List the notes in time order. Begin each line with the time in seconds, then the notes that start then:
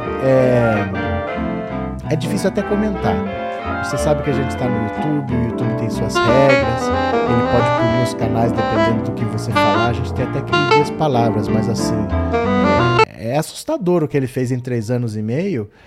Already playing: A#3 F4
0.00 G4 D#5
0.04 D#2 D#3 G3 A3 D4 F4 G4
0.28 A#3 F4 G4 D5
0.36 C2 D#3 A3 D4 G4
0.61 D4 G4 A#4 F5
0.70 A#1 D#3 A3 A#3 D4 F4
0.74 G4 D#5
0.91 G3 A3 A#3 D4 F4 G4 D5
1.02 F1 D#3 A3 D4 G4
1.23 A3 E4 F4 C5, muted upright bass stroke
1.35 D2 D3 F3 A3 C4 E4
1.45 C2
1.57 A1
1.67 C2 D3 F3
1.72 C4 E4
2.01 B1 G2 F3
2.05 B3 E4
2.23 F3 A3 B3 D4
2.34 D2 G2 F3 B3
2.38 E4
2.56 E3 A3 C4 G4
2.66 C2 C3 G3 A3 D4 E4
2.70 A3 E4
2.92 G3 C4 E4 A4
2.99 G2 C3 G3 A3
3.04 E4
3.24 G3 C#4 F4 C5
3.32 A2 G3
3.36 C#4 F4
3.58 C4 F4 A4 D#5
3.64 F2 A2 G3 C#4 F4
3.69 C#4 G4 C5 F5
3.89 C4 F4 A4 D5
3.97 D2 D3 A3
4.01 C4 F4
4.22 A3 D4 F4 C5
4.30 F2 D3 A3 C4 E4 F4
4.34 F4
4.55 G#3 D4 F4 B4
4.62 G2 G3 G#3 B3 D4 F4 G#4
4.73 F2
4.85 D2
4.95 G#2 G3 B3 F4 G#4
5.28 E2 C3 G3 A3 E4
5.32 E4
5.48 G3 A3 C4 D4 E4, muted upright bass stroke
5.60 B1 C3 G3 A3 E4
5.80 muted upright bass stroke
5.92 C2 C3 G3 A3 E4
6.15 F4
6.24 D2 C3 G3 A3 D4 E4
6.45 C#4, muted upright bass stroke
6.57 E2 E3 G#3 C4 D4
6.62 C4 G#4
6.80 B3
6.89 F2 E3
6.93 C4 D4 G#4
7.11 G#3 A#3 B3 C4 D4 E4
7.22 E2 E3
7.27 B3 C4 D4 G#4
7.46 C4
7.55 B2 E3 C4 D4 G#4
7.60 D4
7.77 E4, muted upright bass stroke
7.87 A2 G3 B3 C4 D4
8.20 E2 A2 G3 C4 D4
8.42 G3 B3 C4 D4 E4
8.53 D2 A2 G3 C4 D4
8.57 C4
8.76 E4
8.86 C2 A2 G3 B3 C4 D4 E4
9.18 A#1 A#2 D3 F3 G#3 A#3 D4 F4
9.50 G1 A#2 F3 G#3 D4
9.56 D4
9.75 F4
9.83 F1 A#2 F3 G#3 D4
10.16 A#1 A#2 F3 G#3 D4
10.48 G1 D3 D#3 G3 A3 D4 G4 A4
10.52 F4
10.71 A4
10.81 A1 D#3 A3 D4 G4
11.01 muted upright bass stroke
11.12 A#1 D#3 G3 A3 A#3 D4 F4 G4
11.45 C2 D#3 A3 D4 G4
11.77 D2 D3 F3 A3 C4 D4 E4 F4
12.09 E2 D3 F3 C4 E4
12.33 A#3
12.41 G2 F3 A3 B3 E4 F4
12.45 B3 E4
12.64 F3 A3 B3 D4 G4
12.74 G2 B2 F3
12.78 B3 E4 F4
12.99 A4